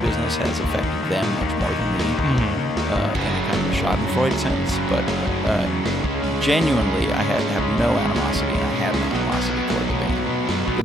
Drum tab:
CC |--------|--------|x-------|--------|
HH |o-o-o-o-|o-o-o-o-|--o-o-o-|o-o-o-o-|
SD |--o---o-|--o---o-|--o---o-|--o---o-|
BD |o--oo--o|o--oo--o|o--oo--o|o--oo--o|

CC |--------|--------|x-------|
HH |o-o-o-o-|o-o-o-o-|--o-o-o-|
SD |--o---o-|--o---oo|--o---o-|
BD |---oo--o|o--oo---|---oo--o|